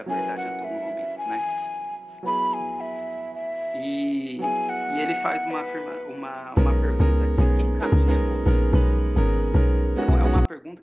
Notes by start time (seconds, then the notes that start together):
0.06 F#3 C#4 E4 G#5
0.11 A#4
0.17 B4
0.37 F#5
0.64 E5
1.18 G#5
2.23 F#3 B3 E4 B5
2.27 G#4
2.53 G#5
2.80 E5
3.34 E5
4.39 F#3 B3 E4 G#5
4.43 G#4
4.69 F#5
5.50 B4
6.56 B1 G#3 B3 C#4 D#4 A#4
6.99 C#2 G#3 B3 C#4 D#4 A#4
7.37 B1 G#3 B3 C#4 D#4 G#4
7.80 G#3 B3 C#4 D#4 A#4
7.92 C#2
8.07 G#3 B3 C#4 D#4 A#4
8.19 B1
8.45 A#1 G#3 B3 C#4 D#4 A#4
8.72 B1 G#3 B3 C#4 D#4 B4
9.15 G#1 G#3 B3 C#4 D#4 A#4
9.53 B1 G#3 B3 C#4 D#4 A#4
9.96 G#3 B3 C#4 D#4 F#4
10.09 B1
10.23 G#3 B3 C#4 D#4 F#4
10.36 A#1